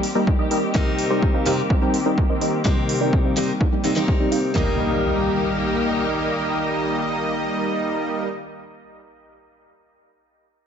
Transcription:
Already playing: D#3 G3 C4 G4
0.03 open hi-hat
0.15 G3 A#3 D#4 A#4 D#5
0.27 kick
0.39 G3 A#3 D#4 A#4 D#5
0.51 G3 A#3 D#4 A#4 D#5, open hi-hat
0.74 C3 D#3 G3 A#3 C4 D#4 G4 A#4 D#5, kick
0.99 open hi-hat
1.10 G3 C4 D#4 A#4 D5
1.23 kick
1.34 G3 C4 D#4 A#4 F5
1.46 C3 G3 C4 D#4 G4 A#4 F5, open hi-hat
1.70 G3 C4 D#4 A#4 F5, kick
1.82 G3 C4 D#4 A#4 G5
1.94 open hi-hat
2.06 G3 C4 D#4 A#4 D#5
2.18 kick
2.30 G3 C4 D#4 A#4 D#5
2.41 G3 C4 D#4 A#4 D#5, open hi-hat
2.64 C3 G3 C4 D#4 G4 A#4 D#5, kick
2.89 open hi-hat
3.01 G3 C4 D#4 A#4 D5
3.13 kick
3.25 G3 C4 D#4 A#4 F5
3.36 C3 G3 C4 D#4 G4 A#4 F5, open hi-hat
3.61 G3 C4 D#4 A#4 F5, kick
3.72 G3 C4 D#4 A#4 G5
3.84 C3 G3 C4 D#4 G4 A#4 F5, open hi-hat
3.95 C3 G3 C4 D#4 G4 A#4 F5
4.08 kick
4.20 G3 C4 D#4 A#4 D5
4.32 G3 C4 D#4 A#4 F5, open hi-hat
4.54 D#3 G3 A#3 D#4 G4 A#4 D#5, kick, floor tom, impact

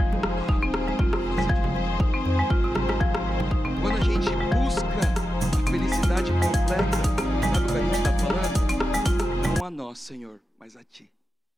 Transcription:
Already playing: F1 F3 D#4 G#4 C5
0.00 F3
0.12 high conga
0.23 F1, cross-stick, muted conga
0.48 D#1 D#4, kick, high conga
0.62 C4, muted conga
0.74 cross-stick
0.88 G#3, muted conga
0.98 F1 D#3 C4 F4, kick, high conga
1.13 C3, cross-stick, muted conga
1.38 G#3, high conga, low conga
1.49 F3, kick, muted conga
1.64 low conga
1.75 muted conga, high conga
2.00 D#4, kick, muted conga, high conga
2.14 C4
2.25 F2, muted conga
2.39 G#3
2.50 G#1 F4, kick
2.64 C3, muted conga
2.75 cross-stick, high conga, low conga
2.89 G#3, cross-stick, muted conga
3.01 F3, kick, high conga
3.15 cross-stick, muted conga
3.40 high conga, low conga
3.51 D#4, kick, muted conga
3.65 C4, low conga
3.76 F1, muted conga, high conga
3.90 G#3
4.01 F4, kick, muted conga
4.15 C3, high conga
4.27 F1, cross-stick, muted conga
4.40 G#3
4.52 D#1 F3, kick, high conga
4.66 muted conga
4.77 cross-stick
4.91 muted conga
5.02 F1 F3 D#4 G#4, kick, closed hi-hat, high conga, shaker
5.16 cross-stick, closed hi-hat, muted conga, shaker
5.41 high conga, low conga, shaker
5.53 D#4, kick, closed hi-hat, shaker
5.66 C4, closed hi-hat, low conga, shaker
5.78 muted conga, high conga
5.92 G#3, shaker
6.03 F4, kick, closed hi-hat, muted conga, high conga, shaker
6.17 C3, closed hi-hat, shaker
6.29 F2, muted conga
6.42 G#3, closed hi-hat, shaker
6.53 G#1 F3, kick, closed hi-hat, shaker
6.68 closed hi-hat, muted conga, shaker
6.79 cross-stick, high conga, low conga
6.92 cross-stick, closed hi-hat, muted conga, shaker
7.04 D#4 D5, kick, closed hi-hat, high conga, shaker
7.18 C4, cross-stick, closed hi-hat, muted conga, shaker
7.42 G#3, high conga, low conga, shaker
7.54 F4, kick, closed hi-hat, muted conga, shaker
7.68 C3, closed hi-hat, low conga, shaker
7.79 F1, muted conga, high conga
7.93 G#3, shaker
8.05 F3, kick, closed hi-hat, muted conga, shaker
8.18 closed hi-hat, high conga, shaker
8.30 F1, cross-stick, muted conga
8.44 closed hi-hat, shaker
8.55 D#1 D#4, kick, closed hi-hat, high conga, shaker
8.69 C4, closed hi-hat, muted conga, shaker
8.80 cross-stick
8.94 G#3, closed hi-hat, muted conga, shaker
9.05 F1 D#3 C4 F4 C5, kick, closed hi-hat, riser, high conga, shaker
9.19 C3, cross-stick, closed hi-hat, muted conga, shaker
9.44 G#3, high conga, low conga, shaker
9.56 F3, kick, closed hi-hat, muted conga, shaker

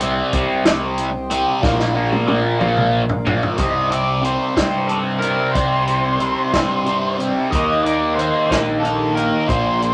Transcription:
Already playing: C2 G4 C5 D#5
0.01 C3 G3 C4, closed hi-hat
0.33 C2 C3 G3 C4, kick, closed hi-hat
0.64 C2 C3 G3 C4, snare, closed hi-hat
0.98 closed hi-hat
1.30 C3 G3 C4, closed hi-hat
1.62 A#1 A#2 F3 A#3 F4 A#4 D5, kick, snare
1.79 snare
1.95 A#2 F3 A#3
2.12 high tom
2.26 A#1 A#2 F3 A#3, high tom
2.60 A#1 A#2 F3 A#3, mid tom
2.77 mid tom
3.09 floor tom
3.25 A#2 F3 A#3, floor tom
3.43 floor tom
3.56 C2 C3 G3 C4 D#4 G4 C5 D#5, kick, closed hi-hat
3.90 G3 C4 D5, closed hi-hat
4.22 C3 G3 C4 C5, closed hi-hat
4.56 G2 G3 C4 C5, kick, snare, closed hi-hat
4.87 C3 G3 A4, closed hi-hat
4.92 C4
5.19 C4 A#4, closed hi-hat
5.23 G3
5.52 C2 C3 C5, kick, closed hi-hat
5.56 G3 C4
5.87 G3 C4, closed hi-hat
6.19 C3 G3 C4, closed hi-hat
6.53 G2 G3 C4, kick, snare, closed hi-hat
6.86 C3 G3 C4, closed hi-hat
7.18 G3 C4, closed hi-hat
7.51 D#2 D#3 A#3 G4 D#5, kick, closed hi-hat
7.55 D#4
7.83 D#4 D5, closed hi-hat
7.87 A#3
8.15 D#3 C5
8.19 A#3 D#4, closed hi-hat
8.47 A#1 D#4 C5, kick
8.52 A#3, snare, closed hi-hat
8.80 D#3 A4
8.85 A#3 D#4, closed hi-hat
9.15 D#4 A#4, closed hi-hat
9.19 A#3
9.47 A#1 A#2 F3 A#3 D4 F4 C5, kick, closed hi-hat
9.81 F3 A#3, closed hi-hat

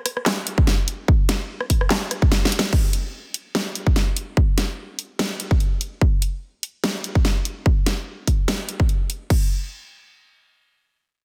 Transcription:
0.06 cross-stick, open hi-hat
0.17 cross-stick
0.26 snare, clap
0.47 closed hi-hat
0.58 kick
0.67 snare, closed hi-hat
0.88 closed hi-hat
1.08 kick
1.29 snare, closed hi-hat
1.61 cross-stick
1.70 kick, open hi-hat
1.81 cross-stick
1.90 snare, clap
2.11 cross-stick, closed hi-hat
2.22 kick
2.32 snare, closed hi-hat
2.45 snare
2.52 closed hi-hat
2.59 snare
2.73 kick, crash
2.93 closed hi-hat
3.34 closed hi-hat
3.55 snare
3.75 closed hi-hat
3.87 kick
3.96 snare, closed hi-hat
4.17 closed hi-hat
4.37 kick
4.58 snare, closed hi-hat
4.99 closed hi-hat
5.19 snare
5.40 closed hi-hat
5.51 kick
5.60 closed hi-hat
5.81 closed hi-hat
6.01 kick
6.22 closed hi-hat
6.63 closed hi-hat
6.84 snare
7.04 closed hi-hat
7.15 kick
7.25 snare, closed hi-hat
7.45 closed hi-hat
7.66 kick
7.86 snare, closed hi-hat
8.28 kick, closed hi-hat
8.48 snare
8.69 closed hi-hat
8.80 kick
8.89 closed hi-hat
9.10 closed hi-hat
9.30 kick, crash

